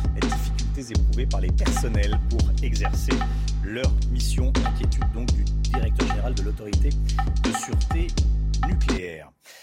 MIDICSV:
0, 0, Header, 1, 3, 480
1, 0, Start_track
1, 0, Key_signature, 5, "minor"
1, 0, Tempo, 361446
1, 1258, Time_signature, 4, 2, 24, 8
1, 11935, End_track
2, 0, Start_track
2, 0, Title_t, "808-style bass"
2, 0, Program_c, 0, 38
2, 0, Note_on_c, 0, 32, 98
2, 1004, Note_off_c, 0, 32, 0
2, 1260, Note_on_c, 0, 32, 101
2, 2204, Note_off_c, 0, 32, 0
2, 2219, Note_on_c, 0, 32, 98
2, 2455, Note_on_c, 0, 30, 85
2, 2475, Note_off_c, 0, 32, 0
2, 2935, Note_on_c, 0, 35, 101
2, 2955, Note_off_c, 0, 30, 0
2, 3158, Note_off_c, 0, 35, 0
2, 3177, Note_on_c, 0, 32, 104
2, 4843, Note_off_c, 0, 32, 0
2, 5097, Note_on_c, 0, 32, 104
2, 6043, Note_off_c, 0, 32, 0
2, 6059, Note_on_c, 0, 32, 97
2, 6296, Note_on_c, 0, 30, 83
2, 6316, Note_off_c, 0, 32, 0
2, 7002, Note_off_c, 0, 30, 0
2, 7017, Note_on_c, 0, 32, 96
2, 8683, Note_off_c, 0, 32, 0
2, 8939, Note_on_c, 0, 32, 98
2, 9884, Note_off_c, 0, 32, 0
2, 10620, Note_on_c, 0, 27, 84
2, 10840, Note_off_c, 0, 27, 0
2, 10857, Note_on_c, 0, 32, 98
2, 11935, Note_off_c, 0, 32, 0
2, 11935, End_track
3, 0, Start_track
3, 0, Title_t, "Drums"
3, 61, Note_on_c, 9, 36, 68
3, 194, Note_off_c, 9, 36, 0
3, 301, Note_on_c, 9, 38, 127
3, 301, Note_on_c, 9, 42, 85
3, 422, Note_on_c, 9, 77, 82
3, 434, Note_off_c, 9, 38, 0
3, 434, Note_off_c, 9, 42, 0
3, 555, Note_off_c, 9, 77, 0
3, 780, Note_on_c, 9, 42, 68
3, 913, Note_off_c, 9, 42, 0
3, 1259, Note_on_c, 9, 36, 121
3, 1261, Note_on_c, 9, 42, 77
3, 1392, Note_off_c, 9, 36, 0
3, 1393, Note_off_c, 9, 42, 0
3, 1501, Note_on_c, 9, 42, 36
3, 1634, Note_off_c, 9, 42, 0
3, 1740, Note_on_c, 9, 42, 68
3, 1873, Note_off_c, 9, 42, 0
3, 1979, Note_on_c, 9, 36, 63
3, 2102, Note_on_c, 9, 42, 35
3, 2111, Note_off_c, 9, 36, 0
3, 2221, Note_off_c, 9, 42, 0
3, 2221, Note_on_c, 9, 38, 126
3, 2221, Note_on_c, 9, 42, 81
3, 2344, Note_on_c, 9, 77, 79
3, 2353, Note_off_c, 9, 38, 0
3, 2353, Note_off_c, 9, 42, 0
3, 2476, Note_off_c, 9, 77, 0
3, 2581, Note_on_c, 9, 36, 109
3, 2699, Note_on_c, 9, 42, 66
3, 2714, Note_off_c, 9, 36, 0
3, 2821, Note_on_c, 9, 36, 63
3, 2825, Note_on_c, 9, 77, 38
3, 2832, Note_off_c, 9, 42, 0
3, 2954, Note_off_c, 9, 36, 0
3, 2958, Note_off_c, 9, 77, 0
3, 3064, Note_on_c, 9, 42, 35
3, 3177, Note_on_c, 9, 36, 119
3, 3181, Note_off_c, 9, 42, 0
3, 3181, Note_on_c, 9, 42, 76
3, 3310, Note_off_c, 9, 36, 0
3, 3314, Note_off_c, 9, 42, 0
3, 3421, Note_on_c, 9, 42, 36
3, 3554, Note_off_c, 9, 42, 0
3, 3660, Note_on_c, 9, 42, 66
3, 3782, Note_on_c, 9, 77, 59
3, 3793, Note_off_c, 9, 42, 0
3, 3897, Note_on_c, 9, 36, 64
3, 3915, Note_off_c, 9, 77, 0
3, 4030, Note_off_c, 9, 36, 0
3, 4138, Note_on_c, 9, 38, 127
3, 4138, Note_on_c, 9, 42, 80
3, 4262, Note_on_c, 9, 77, 77
3, 4271, Note_off_c, 9, 38, 0
3, 4271, Note_off_c, 9, 42, 0
3, 4395, Note_off_c, 9, 77, 0
3, 4619, Note_on_c, 9, 42, 64
3, 4752, Note_off_c, 9, 42, 0
3, 5097, Note_on_c, 9, 36, 118
3, 5097, Note_on_c, 9, 42, 78
3, 5230, Note_off_c, 9, 36, 0
3, 5230, Note_off_c, 9, 42, 0
3, 5336, Note_on_c, 9, 42, 36
3, 5469, Note_off_c, 9, 42, 0
3, 5579, Note_on_c, 9, 42, 64
3, 5711, Note_off_c, 9, 42, 0
3, 5817, Note_on_c, 9, 36, 60
3, 5949, Note_off_c, 9, 36, 0
3, 6057, Note_on_c, 9, 38, 123
3, 6057, Note_on_c, 9, 42, 80
3, 6183, Note_on_c, 9, 77, 82
3, 6190, Note_off_c, 9, 38, 0
3, 6190, Note_off_c, 9, 42, 0
3, 6315, Note_off_c, 9, 77, 0
3, 6421, Note_on_c, 9, 36, 101
3, 6536, Note_on_c, 9, 42, 64
3, 6554, Note_off_c, 9, 36, 0
3, 6660, Note_on_c, 9, 77, 39
3, 6661, Note_on_c, 9, 36, 60
3, 6669, Note_off_c, 9, 42, 0
3, 6793, Note_off_c, 9, 77, 0
3, 6794, Note_off_c, 9, 36, 0
3, 7016, Note_on_c, 9, 42, 77
3, 7018, Note_on_c, 9, 36, 115
3, 7149, Note_off_c, 9, 42, 0
3, 7151, Note_off_c, 9, 36, 0
3, 7260, Note_on_c, 9, 42, 35
3, 7393, Note_off_c, 9, 42, 0
3, 7497, Note_on_c, 9, 42, 67
3, 7621, Note_on_c, 9, 77, 61
3, 7630, Note_off_c, 9, 42, 0
3, 7738, Note_on_c, 9, 36, 61
3, 7754, Note_off_c, 9, 77, 0
3, 7870, Note_off_c, 9, 36, 0
3, 7979, Note_on_c, 9, 38, 123
3, 7979, Note_on_c, 9, 42, 82
3, 8101, Note_on_c, 9, 77, 84
3, 8112, Note_off_c, 9, 38, 0
3, 8112, Note_off_c, 9, 42, 0
3, 8234, Note_off_c, 9, 77, 0
3, 8461, Note_on_c, 9, 42, 65
3, 8594, Note_off_c, 9, 42, 0
3, 8938, Note_on_c, 9, 36, 113
3, 8939, Note_on_c, 9, 42, 80
3, 9071, Note_off_c, 9, 36, 0
3, 9072, Note_off_c, 9, 42, 0
3, 9180, Note_on_c, 9, 42, 38
3, 9312, Note_off_c, 9, 42, 0
3, 9418, Note_on_c, 9, 42, 70
3, 9543, Note_on_c, 9, 77, 63
3, 9551, Note_off_c, 9, 42, 0
3, 9657, Note_on_c, 9, 36, 64
3, 9676, Note_off_c, 9, 77, 0
3, 9780, Note_on_c, 9, 42, 37
3, 9790, Note_off_c, 9, 36, 0
3, 9897, Note_off_c, 9, 42, 0
3, 9897, Note_on_c, 9, 38, 123
3, 9897, Note_on_c, 9, 42, 86
3, 10019, Note_on_c, 9, 77, 88
3, 10030, Note_off_c, 9, 38, 0
3, 10030, Note_off_c, 9, 42, 0
3, 10133, Note_off_c, 9, 77, 0
3, 10133, Note_on_c, 9, 77, 41
3, 10260, Note_on_c, 9, 36, 104
3, 10266, Note_off_c, 9, 77, 0
3, 10374, Note_on_c, 9, 42, 68
3, 10393, Note_off_c, 9, 36, 0
3, 10501, Note_on_c, 9, 36, 59
3, 10501, Note_on_c, 9, 77, 42
3, 10507, Note_off_c, 9, 42, 0
3, 10633, Note_off_c, 9, 36, 0
3, 10634, Note_off_c, 9, 77, 0
3, 10743, Note_on_c, 9, 42, 37
3, 10856, Note_on_c, 9, 36, 119
3, 10857, Note_off_c, 9, 42, 0
3, 10857, Note_on_c, 9, 42, 84
3, 10989, Note_off_c, 9, 36, 0
3, 10990, Note_off_c, 9, 42, 0
3, 11340, Note_on_c, 9, 42, 73
3, 11461, Note_on_c, 9, 77, 63
3, 11472, Note_off_c, 9, 42, 0
3, 11576, Note_on_c, 9, 36, 62
3, 11594, Note_off_c, 9, 77, 0
3, 11702, Note_on_c, 9, 42, 38
3, 11709, Note_off_c, 9, 36, 0
3, 11814, Note_off_c, 9, 42, 0
3, 11814, Note_on_c, 9, 38, 123
3, 11814, Note_on_c, 9, 42, 86
3, 11935, Note_off_c, 9, 38, 0
3, 11935, Note_off_c, 9, 42, 0
3, 11935, End_track
0, 0, End_of_file